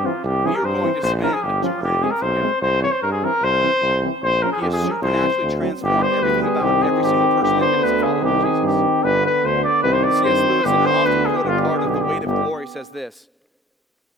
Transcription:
0.03 E3 C4 F4
0.24 C2 G4
0.43 E3 C4 G#4
0.55 A#4
0.63 G2 C5
0.83 E3 C4
1.03 A#1 C5
1.22 F3 C#4 A#4
1.33 G#4
1.43 G1 G4
1.62 F3 C#4 F4
1.81 F1 G4
2.02 G#3 C4 G#4
2.11 A#4
2.22 B1 C5
2.41 G#3 C4
2.62 C2 C5
2.82 E3 C4 C#5
2.92 C5
3.02 G2 A#4
3.12 G#4
3.22 E3 C4 A#4
3.42 C2 C5
3.61 E3 C4
3.82 C2
4.03 E3 C4
4.22 A#1 C5
4.42 F3 C#4 A#4
4.52 G#4
4.62 F2 G4
4.73 G#4
4.81 F3 C#4
4.92 A#4
5.02 C2 C5
5.21 E3 C4
5.43 D2
5.60 F#3 C4
5.81 G1 G3 B3 G4
6.03 C5
6.22 D2 B4
6.43 G#4
6.61 C2 D#3 C4 G4
6.82 G#4
7.02 G#1 G4
7.41 G1 D3 B3 G4
7.61 C5
7.82 D2 B4
8.03 G#4
8.21 C2 D#3 C4 G4
8.44 G#4
8.62 G2 G4
9.03 G1 D3 B3 B4
9.26 B4
9.44 D2 C5
9.64 D5
9.83 C2 D#3 C4 B4
9.93 C5
10.04 D5
10.24 G2 C5
10.63 G1 D3 B3 G4
10.86 C5
11.03 D2 B4
11.26 G#4
11.36 G4
11.43 G1 D3 B3
11.48 F4
11.58 F4 G4
11.67 G4
11.77 G#4
11.84 B1
11.88 G4
11.94 G#4
12.01 G1 G4
12.25 G1 D3 B3 G4

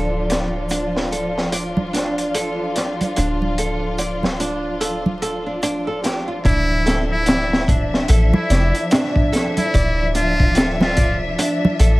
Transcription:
Already playing: D1 F3 D4 F4 A4
0.30 D5, snare, closed hi-hat
0.69 D4, closed hi-hat, shaker
0.96 snare
1.12 A4, closed hi-hat
1.38 snare
1.52 D5, closed hi-hat
1.77 low conga
1.93 D4, snare, closed hi-hat
2.18 closed hi-hat
2.35 A4, closed hi-hat, shaker
2.76 D5, snare, closed hi-hat
3.01 closed hi-hat, low conga
3.16 D1 D4, closed hi-hat
3.42 low conga
3.58 A4, closed hi-hat
3.98 D5, closed hi-hat, shaker
4.23 snare, low conga
4.40 D4, closed hi-hat
4.80 A4, closed hi-hat
5.06 low conga
5.22 A4, closed hi-hat
5.46 D4
5.63 D4, closed hi-hat, shaker
5.87 A4
6.04 G4, snare, closed hi-hat
6.28 F4
6.45 D1 F3 D4 E4 E5, kick, closed hi-hat
6.86 A4, snare, closed hi-hat
7.12 E4
7.26 D5, snare, closed hi-hat, shaker
7.53 snare
7.68 D4, kick, closed hi-hat
7.94 snare
8.08 A1 A4, closed hi-hat
8.34 E4, low conga
8.50 F1 D5, snare, closed hi-hat
8.75 closed hi-hat
8.91 D4, snare, closed hi-hat, shaker
9.16 kick
9.32 A4, snare, closed hi-hat
9.57 E4, closed hi-hat, low conga
9.74 D1 D5, kick, closed hi-hat
10.15 D4 F4, closed hi-hat
10.40 kick
10.55 A4, snare, closed hi-hat, shaker
10.81 F4, snare, low conga
10.97 D5, kick, closed hi-hat
11.38 D4, closed hi-hat
11.65 low conga
11.79 A1 A4, closed hi-hat

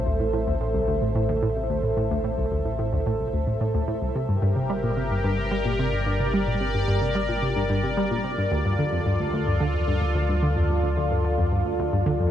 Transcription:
Already playing: A1 A4 C5 E5
0.06 D2
0.20 A2
0.33 A2
0.47 D2
0.61 A2
0.74 C2
0.88 D2
1.02 A2
1.15 A2
1.29 D2
1.43 A2
1.56 C2
1.70 D2
1.83 A2
1.97 A2
2.11 D2
2.24 A2
2.38 C2
2.52 D2
2.65 A2
2.79 A2
2.93 D2
3.06 A2
3.20 C2
3.33 D2
3.47 A2
3.61 A2
3.74 D2
3.88 A2
4.02 C2
4.15 G1 C3 G4
4.27 G2 A#4
4.42 G2
4.56 C3
4.70 G3
4.84 A#2
4.97 C3
5.11 G2
5.24 G2
5.32 D5
5.38 C3
5.51 G3
5.65 A#2
5.79 C3
5.92 G2
6.06 G2
6.20 C3
6.34 G3
6.47 A#2
6.61 C3
6.74 G2
6.88 G2
7.01 C3
7.15 G3
7.29 A#2
7.42 C3
7.56 G2
7.70 G2
7.83 C3
7.97 G3
8.11 A#2
8.24 C3
8.38 G2
8.51 D2 F4
8.65 G2
8.71 A4
8.79 D3
8.92 F2
9.06 G2
9.20 D2
9.33 D2
9.47 G2
9.60 D3
9.74 F2
9.88 G2
10.01 D2
10.15 D2
10.29 G2
10.43 D3
10.56 F2
10.70 G2
10.83 D2
10.97 D2
11.11 G2
11.24 D3
11.38 F2
11.52 G2
11.65 D2
11.79 D2
11.93 G2
12.06 D3
12.20 F2

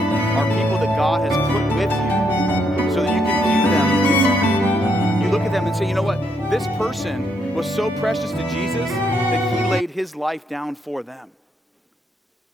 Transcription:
Already playing: G2 D3 E4 B4 D5 E5 B5
0.00 D4
0.10 A2 B3 B5
0.21 E3
0.30 C#4
0.41 E4
0.50 A3 A4 A5
0.60 C#5
0.69 E5
0.80 A5
0.90 E5
1.00 C#5
1.10 E4
1.19 C#4
1.29 D2 D4 D6
1.39 A2
1.49 B3 D4 B5
1.59 F#4
1.69 A3 A4 A5
1.79 D5
1.89 A3 F#5 A5
1.99 A5
2.09 G3 F#5 G5
2.19 D5
2.28 F#3 F#4 F#5
2.38 D4
2.48 F#2 F#3 F#5
2.57 F#3
2.67 D4
2.77 B3 F#4 B5
2.86 A4
2.96 D5
3.06 A3 F#5 A5
3.16 A5
3.26 B3 F#5 B5
3.35 D5
3.44 A3 F#4 A5
3.54 D4
3.64 G2 B3 B5
3.74 D3
3.83 B3
3.93 D4
4.03 C#4 B4 C#6
4.13 D4
4.22 B3 D5 B5
4.32 B5
4.42 G2 A3 A5
4.52 G3
4.61 G3 B3 G5
4.72 E4
4.82 A2 F#3 F#5
4.92 E3
5.01 D4
5.11 E4
5.21 E3 A4 E5
5.31 D5
5.40 E5
5.50 A5
5.60 A2
5.71 E3
5.81 C#4
5.90 E4
6.00 D2 D4 D5
6.20 D4 E4 E5
6.39 A2 G4 G5
6.60 G2 F#4 F#5
6.79 A2 E4 E5
6.98 D4 D5
7.18 G2 B3 B4
7.38 B3 C#4 C#5
7.58 D3 D4 D5
7.77 C#3
7.95 D3
8.14 B3
8.33 E2 E4 E5
8.52 B3
8.72 B2
8.91 A2 G4 G5
9.11 B2 F#4 F#5
9.31 B3
9.51 A2 F#4 F#5
9.71 D4

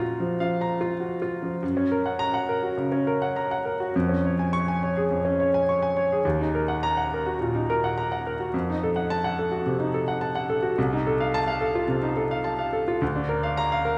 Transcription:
Already playing: A#2 F#4 F5 A#5
0.00 F4
0.20 F3
0.40 F3 F5
0.61 A#5
0.81 F4
1.00 F#4
1.22 F4
1.43 F3
1.63 F#2
1.77 C#4
1.92 A#4
2.06 F#5
2.19 A#5
2.34 F#5
2.49 A#4
2.63 F#4
2.78 C#3
2.92 C#4
3.07 A#4
3.22 F#5
3.36 A#5
3.51 F#5
3.65 A#4
3.80 F#4
3.96 F2
4.09 C#4
4.25 C#5
4.39 G#5
4.53 C#6
4.68 G#5
4.83 C#5
4.97 G#4
5.11 F2
5.25 C#4
5.40 C#5
5.54 G#5
5.69 C#6
5.82 G#5
5.97 C#5
6.12 G#4
6.25 D#2
6.41 D#4
6.55 A#4
6.68 F#5
6.83 A#5
6.97 F#5
7.14 A#4
7.26 F#4
7.41 A#2
7.55 D#4
7.70 A#4
7.84 F#5
7.98 A#5
8.12 F#5
8.27 A#4
8.40 F#4
8.54 F2
8.70 D#4
8.83 A4
8.96 F#5
9.10 A5
9.24 F#5
9.39 A4
9.51 F#4
9.66 C3
9.80 D#4
9.94 A4
10.08 F#5
10.21 A5
10.35 F#5
10.50 A4
10.63 F#4
10.78 C2
10.93 D#4
11.07 A4
11.20 F5
11.34 A5
11.48 F5
11.61 A4
11.75 F4
11.88 C3
12.02 D#4
12.16 A4
12.31 F5
12.44 A5
12.59 F5
12.73 A4
12.88 F4
13.02 D2
13.16 D4
13.29 A#4
13.43 F5
13.57 A#5
13.72 F5
13.85 A#4

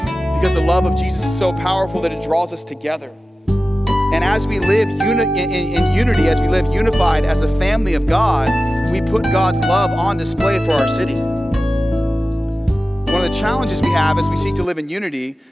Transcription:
Already playing: F#3 A3
0.02 C#2 E2
0.07 E4
0.41 F#2 F#4
0.79 G2
1.17 A1 A2
1.22 C#4
1.56 E3
1.94 A3
3.48 G1 G2 G4, shaker
3.87 B3 D4 G4 B5
4.25 D3, shaker
4.62 G1 A5
5.00 G4 G5, shaker
5.76 F#1 F#2 F#4 F#5, shaker
6.14 A3 F#5
6.19 D4 F#4
6.54 D3, shaker
6.93 F#1 E2 D5
7.31 F#2, shaker
8.07 A1 A2 E4, shaker
8.47 B3 C#4 E4 A5
8.83 E3, shaker
9.24 A1 G5
9.62 E4 F#5, shaker
10.38 A1 A2 E4 E5, shaker
10.70 D5
10.76 B3 C#4 E4 E5
11.14 E3, shaker
11.36 shaker
11.52 A1 C#5
11.75 shaker
11.92 E4
12.31 shaker
12.51 shaker
12.68 G1 G2 G4, kick, closed hi-hat, shaker
13.06 B3 D4 G4 D5, closed hi-hat
13.45 D3, closed hi-hat, shaker
13.81 G1 B5, snare, closed hi-hat
14.21 E4, closed hi-hat, shaker
14.41 G4
14.60 closed hi-hat

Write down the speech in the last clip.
because the love of Jesus is so powerful that it draws us together. And as we live uni- in, in, unity, as we live unified as a family of God, we put God's love on display for our city. One of the challenges we have as we seek to live in unity